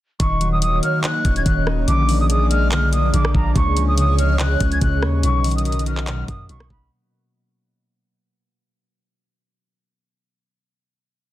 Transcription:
0.20 0.80 D#1 loud
0.20 1.86 D#3 medium
0.20 0.60 D#3 medium
0.20 3.52 A#3 medium
0.20 1.86 F#4 medium
0.20 1.86 C#5 loud
0.20 0.50 C#6 loud
0.20 kick loud
0.20 closed hi-hat medium
0.41 0.67 F#3 medium
0.41 closed hi-hat medium
0.52 0.61 D#6 medium
0.61 1.03 D#3 medium
0.61 0.81 D#6 loud
0.61 closed hi-hat medium
0.82 2.92 A#3 loud
0.82 1.02 F6 medium
0.82 closed hi-hat medium
1.04 1.45 D#3 medium
1.04 1.34 F#6 loud
1.04 clap loud
1.04 closed hi-hat medium
1.24 1.45 D#1 loud
1.24 1.94 C#4 medium
1.24 kick loud
1.24 closed hi-hat medium
1.36 1.45 G#6 medium
1.36 closed hi-hat soft
1.46 1.86 D#1 loud
1.46 1.93 D#3 medium
1.46 1.65 F#6 medium
1.46 kick loud
1.46 closed hi-hat medium
1.67 1.94 D#4 medium
1.67 cross-stick medium
1.88 2.73 A#1 loud
1.88 2.28 D3 loud
1.88 5.20 F3 medium
1.88 3.54 G#4 medium
1.88 3.54 D5 loud
1.88 2.18 D6 loud
1.88 closed hi-hat medium
2.08 2.35 F3 medium
2.08 open hi-hat medium
2.20 2.29 D#6 medium
2.29 2.70 D3 medium
2.29 2.49 D#6 medium
2.29 closed hi-hat medium
2.50 2.77 G#3 loud
2.50 2.70 F6 loud
2.50 closed hi-hat medium
2.71 3.12 B1 loud
2.71 3.12 D3 medium
2.71 2.91 F6 medium
2.71 clap loud
2.71 closed hi-hat medium
2.92 5.29 A#3 medium
2.92 3.12 D#6 medium
2.92 closed hi-hat medium
3.13 3.34 A#1 loud
3.13 3.61 D3 medium
3.13 3.33 D6 medium
3.13 closed hi-hat medium
3.25 cross-stick loud
3.34 3.55 A#1 loud
3.34 3.62 D4 medium
3.34 3.54 A#5 medium
3.34 kick loud
3.55 4.56 C#2 loud
3.55 3.96 C#3 medium
3.55 5.22 C#4 medium
3.55 5.22 G#4 medium
3.55 5.22 C#5 loud
3.55 3.86 C#6 loud
3.55 kick loud
3.55 closed hi-hat medium
3.77 4.03 F3 medium
3.77 closed hi-hat medium
3.87 3.97 D#6 medium
3.97 4.38 C#3 medium
3.97 4.18 D#6 medium
3.97 closed hi-hat medium
4.19 5.28 G#3 loud
4.19 4.38 F6 medium
4.19 closed hi-hat medium
4.39 4.81 C#3 medium
4.39 4.70 F#6 loud
4.39 clap loud
4.39 closed hi-hat medium
4.60 4.81 C#2 loud
4.60 7.50 C#4 medium
4.60 kick loud
4.60 closed hi-hat medium
4.72 4.81 G#6 medium
4.72 closed hi-hat soft
4.81 5.04 C#2 loud
4.81 5.28 C#3 medium
4.81 5.01 F#6 medium
4.81 kick loud
4.81 closed hi-hat medium
5.02 5.22 D#2 loud
5.02 6.93 C#5 medium
5.02 cross-stick medium
5.23 6.24 B1 loud
5.23 5.49 B2 medium
5.23 6.90 B2 medium
5.23 6.90 F#3 medium
5.23 6.90 A#4 medium
5.23 6.90 D#5 medium
5.23 5.54 C#6 loud
5.23 closed hi-hat medium
5.44 5.70 D#3 medium
5.44 closed hi-hat medium
5.44 open hi-hat medium
5.51 closed hi-hat medium
5.56 5.65 D#6 medium
5.56 closed hi-hat medium
5.65 6.06 B2 medium
5.65 5.85 D#6 medium
5.65 closed hi-hat medium
5.72 closed hi-hat medium
5.79 closed hi-hat medium
5.86 6.96 F#3 medium
5.86 6.06 F6 medium
5.86 closed hi-hat medium
5.97 clap medium
6.07 6.48 B2 medium
6.07 6.27 F6 medium
6.07 clap loud
6.07 closed hi-hat medium
6.28 6.49 F#2 loud
6.28 9.50 A#3 medium
6.28 6.48 D#6 medium
6.28 kick loud
6.28 closed hi-hat medium
6.49 6.69 B1 loud
6.49 6.96 B2 medium
6.49 6.69 C#6 medium
6.49 closed hi-hat medium
6.60 cross-stick loud
6.70 6.90 B1 loud
6.70 9.81 B3 medium
6.70 6.90 B5 medium
6.70 kick loud

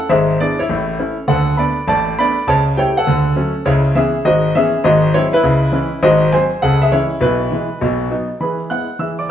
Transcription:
0.09 0.35 G#1 medium
0.09 0.35 G#2 medium
0.09 0.38 G#4 medium
0.09 0.39 E5 medium
0.40 0.56 B3 soft
0.40 0.57 D4 soft
0.40 0.57 E4 soft
0.40 0.58 G#4 medium
0.40 0.59 D5 medium
0.59 0.98 E4 medium
0.59 1.29 C#5 medium
0.69 0.94 A1 medium
0.69 0.94 A2 medium
0.99 1.15 A3 soft
0.99 1.16 C#4 soft
0.99 1.16 E4 soft
1.28 1.53 D2 medium
1.28 1.53 D3 medium
1.28 1.57 A4 medium
1.28 1.58 F#5 medium
1.57 1.74 A3 soft
1.57 1.75 B3 soft
1.57 1.74 D4 soft
1.57 1.86 D5 medium
1.57 1.87 B5 medium
1.88 2.13 A1 medium
1.88 2.13 A2 medium
1.88 2.16 D5 medium
1.88 2.17 A5 loud
2.19 2.35 A3 medium
2.19 2.35 B3 soft
2.19 2.35 D4 medium
2.19 2.46 D5 medium
2.19 2.48 B5 loud
2.47 2.72 C#2 medium
2.47 2.73 C#3 medium
2.47 2.76 C#5 medium
2.47 2.77 A5 loud
2.77 2.93 G3 soft
2.77 2.94 A3 medium
2.77 2.94 E4 medium
2.77 2.96 C#5 medium
2.77 2.96 G5 medium
2.97 3.63 A4 medium
2.97 3.66 F#5 medium
3.07 3.32 D2 medium
3.07 3.32 D3 medium
3.36 3.52 F#3 medium
3.36 3.53 A3 medium
3.36 3.53 C#4 medium
3.65 3.91 C#2 medium
3.65 3.91 C#3 medium
3.65 3.94 E4 medium
3.65 3.95 C#5 medium
3.95 4.12 E3 medium
3.95 4.12 B3 medium
3.95 4.12 C#4 soft
3.95 4.24 G#4 medium
3.95 4.25 E5 medium
4.25 4.50 G#1 medium
4.25 4.50 G#2 medium
4.25 4.53 F#4 medium
4.25 4.55 D#5 loud
4.55 4.71 E3 medium
4.55 4.72 B3 soft
4.55 4.72 C#4 medium
4.55 4.83 G#4 medium
4.55 4.85 E5 loud
4.84 5.10 G#1 medium
4.84 5.09 G#2 medium
4.84 5.12 F#4 medium
4.84 5.14 D#5 medium
5.14 5.30 F#3 soft
5.14 5.31 G#3 medium
5.14 5.31 C4 medium
5.14 5.32 E4 medium
5.14 5.33 C#5 loud
5.33 5.99 E4 medium
5.33 6.03 B4 loud
5.43 5.69 C#2 medium
5.43 5.68 C#3 medium
5.72 5.89 E3 medium
5.72 5.89 G#3 medium
5.72 5.89 C#4 medium
6.03 6.28 G#1 medium
6.03 6.28 G#2 medium
6.03 6.31 F#4 medium
6.03 6.32 D#5 medium
6.32 6.49 F#3 soft
6.32 6.49 G#3 soft
6.32 6.50 C4 soft
6.32 6.60 C5 medium
6.32 6.62 G#5 medium
6.62 6.87 C#2 medium
6.62 6.87 C#3 medium
6.62 6.81 A4 medium
6.62 6.81 F#5 medium
6.82 6.92 G#4 medium
6.82 6.92 E5 medium
6.92 7.08 E3 soft
6.92 7.08 G#3 soft
6.92 7.09 C#4 soft
6.92 7.20 E4 medium
6.92 7.21 C#5 medium
7.21 7.46 B1 medium
7.21 7.46 B2 medium
7.21 7.51 E4 medium
7.21 8.10 B4 medium
7.52 7.68 E3 soft
7.52 7.68 G#3 soft
7.52 7.68 E4 soft
7.81 8.06 B1 medium
7.81 8.06 B2 medium
8.10 8.27 F#3 soft
8.10 8.27 B3 soft
8.10 8.27 D#4 medium
8.41 8.65 E3 soft
8.41 8.58 G#4 soft
8.41 8.68 B4 soft
8.41 8.70 B5 medium
8.70 8.86 G#3 soft
8.70 8.86 B3 soft
8.70 8.86 E4 soft
8.70 8.98 F#5 medium
8.70 8.99 F#6 medium
8.99 9.24 E3 medium
8.99 9.17 G#4 soft
8.99 9.17 E5 soft
8.99 9.19 E6 medium
9.19 9.29 D5 soft
9.19 9.29 D6 medium

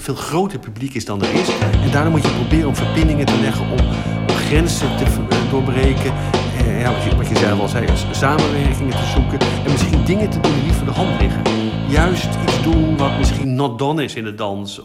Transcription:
1.22 snare medium
1.35 snare medium
1.48 snare medium
1.62 mid tom loud
1.73 1.94 A1 medium
1.73 kick loud
1.73 crash medium
1.86 snare soft
2.01 2.21 A1 medium
2.25 2.46 A1 medium
2.25 snare loud
2.25 crash medium
2.51 2.72 A1 medium
2.51 kick medium
2.77 2.98 A1 loud
2.77 crash medium
3.02 3.23 A1 medium
3.02 kick medium
3.28 3.49 A2 medium
3.28 snare loud
3.28 crash medium
3.54 3.74 A1 medium
3.78 4.00 A1 medium
3.78 kick loud
3.78 crash medium
3.92 snare soft
4.06 4.26 A1 medium
4.29 4.51 A1 loud
4.29 snare loud
4.29 crash medium
4.55 4.77 A1 medium
4.55 kick medium
4.80 5.23 A1 loud
4.80 crash medium
5.06 kick medium
5.31 5.53 A1 medium
5.31 snare loud
5.31 crash medium
5.58 5.79 A1 medium
5.83 6.05 G1 medium
5.83 kick loud
5.83 crash medium
5.96 snare soft
6.09 6.30 G1 loud
6.34 6.56 G1 medium
6.34 snare loud
6.34 crash medium
6.60 6.81 G1 medium
6.60 kick medium
6.86 7.07 G1 loud
6.86 crash medium
7.11 7.33 G1 medium
7.11 kick medium
7.36 7.58 G2 medium
7.36 snare loud
7.36 crash medium
7.63 7.84 G1 medium
7.88 8.09 G1 medium
7.88 kick loud
7.88 crash medium
8.16 8.36 G1 medium
8.39 8.61 G1 medium
8.39 snare loud
8.39 crash medium
8.65 8.86 G1 medium
8.65 kick medium
8.91 9.34 G1 loud
8.91 crash medium
9.17 kick medium
9.41 9.63 G1 medium
9.41 snare loud
9.41 crash medium
9.67 9.89 G1 medium
9.67 snare medium
9.81 floor tom loud
9.93 10.14 A1 medium
9.93 kick loud
9.93 crash medium
10.21 10.40 A1 medium
10.44 10.66 A1 medium
10.44 snare loud
10.44 crash medium
10.69 10.91 A1 medium
10.69 kick medium
10.95 11.16 A1 loud
10.95 crash medium
11.20 11.42 A1 medium
11.20 kick medium
11.46 11.67 A2 medium
11.46 snare loud
11.46 crash medium
11.72 11.92 A1 medium
11.96 12.18 A1 medium
11.96 kick loud
11.96 crash medium
12.23 12.44 A1 medium
12.48 12.69 A1 medium
12.48 snare loud
12.48 crash medium
12.73 12.94 A1 medium
12.73 kick medium
12.99 13.41 A1 loud
12.99 crash medium
13.23 kick medium

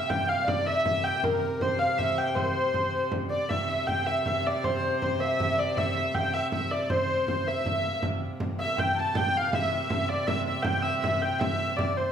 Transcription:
0.00 3.50 C3 medium
0.00 0.35 C5 medium
0.00 0.41 D5 medium
0.00 0.35 E5 medium
0.00 0.78 A5 medium
0.07 0.29 G5 medium
0.07 1.04 G5 medium
0.07 0.29 G5 medium
0.07 frame drum medium
0.27 0.46 F5 medium
0.27 0.48 F5 medium
0.44 0.67 D5 medium
0.44 2.31 D5 medium
0.44 0.67 D5 medium
0.44 frame drum medium
0.65 0.97 E5 medium
0.65 1.87 E5 medium
0.65 1.04 E5 loud
0.65 frame drum soft
0.85 frame drum medium
1.04 1.24 G5 medium
1.04 2.18 G5 medium
1.23 1.61 A#4 medium
1.23 1.42 A#4 medium
1.23 1.62 A#4 medium
1.23 frame drum medium
1.43 3.55 A#4 medium
1.59 1.79 C5 medium
1.59 2.37 C5 medium
1.59 1.80 C5 medium
1.59 frame drum medium
1.79 1.98 F5 medium
1.79 1.97 F5 medium
1.79 frame drum soft
1.98 2.19 E5 medium
1.98 2.18 E5 medium
1.98 3.51 E5 medium
1.98 frame drum medium
2.18 2.38 G5 medium
2.18 2.37 G5 medium
2.18 3.73 G5 medium
2.36 3.08 C5 medium
2.36 2.45 C5 medium
2.36 4.35 C5 medium
2.36 frame drum medium
2.43 2.52 A#4 medium
2.50 3.12 C5 medium
2.54 frame drum soft
2.74 frame drum medium
2.93 frame drum soft
3.12 frame drum medium
3.30 3.51 D5 medium
3.30 3.49 D5 medium
3.30 4.82 D5 medium
3.30 frame drum soft
3.49 8.00 C3 medium
3.49 3.68 E5 medium
3.49 3.87 E5 medium
3.49 3.69 E5 medium
3.49 frame drum medium
3.68 3.87 E5 medium
3.87 4.06 G5 loud
3.87 4.05 G5 medium
3.87 5.44 G5 medium
3.87 frame drum medium
4.05 4.24 E5 medium
4.05 4.27 E5 medium
4.05 4.24 E5 medium
4.05 frame drum soft
4.25 5.20 E5 medium
4.25 4.61 E5 medium
4.25 4.47 E5 medium
4.25 frame drum medium
4.47 4.64 D5 medium
4.62 4.98 C5 medium
4.62 5.00 C5 medium
4.62 5.02 C5 medium
4.62 frame drum medium
4.82 5.58 D5 medium
5.00 5.18 C5 medium
5.00 6.90 C5 medium
5.00 5.20 C5 medium
5.00 frame drum medium
5.18 5.24 E5 medium
5.18 5.59 E5 medium
5.18 5.39 E5 medium
5.18 frame drum soft
5.23 5.31 F5 medium
5.29 5.38 E5 medium
5.38 5.56 E5 medium
5.38 frame drum medium
5.57 5.63 D5 medium
5.57 6.71 D5 medium
5.57 5.78 D5 medium
5.76 5.94 E5 medium
5.76 5.96 E5 medium
5.76 5.97 E5 medium
5.76 frame drum medium
5.95 6.13 E5 medium
5.95 6.34 E5 medium
5.95 6.14 E5 medium
6.14 6.21 G5 medium
6.14 6.34 G5 medium
6.14 frame drum medium
6.19 6.26 F5 medium
6.24 6.35 G5 medium
6.34 6.51 E5 medium
6.34 6.73 E5 medium
6.34 frame drum soft
6.51 6.71 E5 medium
6.51 frame drum medium
6.71 6.92 D5 medium
6.71 6.90 D5 medium
6.71 7.10 D5 medium
6.90 7.29 C5 medium
6.90 7.26 C5 medium
6.90 8.89 C5 medium
6.90 frame drum medium
7.10 8.95 D5 medium
7.27 7.33 C5 medium
7.27 7.48 C5 medium
7.27 frame drum medium
7.46 7.99 E5 medium
7.46 8.03 E5 medium
7.46 7.91 E5 medium
7.46 frame drum soft
7.66 frame drum medium
7.84 8.65 F5 medium
8.01 12.12 C3 medium
8.01 frame drum medium
8.40 frame drum medium
8.58 8.78 E5 medium
8.58 9.42 E5 medium
8.58 8.80 E5 medium
8.58 frame drum soft
8.77 8.94 G5 medium
8.77 9.17 G5 medium
8.77 8.99 G5 medium
8.77 frame drum medium
8.94 9.13 A5 medium
8.94 10.41 A5 medium
8.99 9.17 A5 loud
9.15 9.54 G5 medium
9.15 9.37 G5 loud
9.15 10.65 G5 medium
9.15 frame drum loud
9.36 9.60 F5 medium
9.36 9.55 F5 medium
9.52 9.71 E5 medium
9.52 9.73 E5 medium
9.52 9.72 E5 medium
9.52 frame drum medium
9.71 9.89 E5 medium
9.71 10.09 E5 medium
9.71 10.28 E5 medium
9.71 frame drum soft
9.90 10.08 E5 medium
9.90 frame drum medium
10.09 10.29 D5 medium
10.09 10.27 D5 medium
10.09 11.76 D5 medium
10.27 10.46 E5 medium
10.27 10.47 E5 medium
10.27 frame drum medium
10.46 10.64 E5 medium
10.46 10.82 E5 medium
10.63 10.83 G5 loud
10.63 11.20 G5 medium
10.63 10.86 G5 medium
10.63 frame drum medium
10.82 11.02 E5 medium
10.82 11.03 E5 medium
10.82 frame drum soft
11.02 11.22 E5 medium
11.02 11.23 E5 medium
11.02 frame drum medium
11.20 12.12 G5 medium
11.20 11.39 G5 medium
11.20 11.42 G5 medium
11.39 11.77 E5 medium
11.39 11.81 E5 medium
11.39 12.12 E5 medium
11.39 frame drum medium
11.77 11.97 D5 medium
11.77 12.12 D5 medium
11.77 11.98 D5 medium
11.77 frame drum medium
11.97 12.12 C5 medium

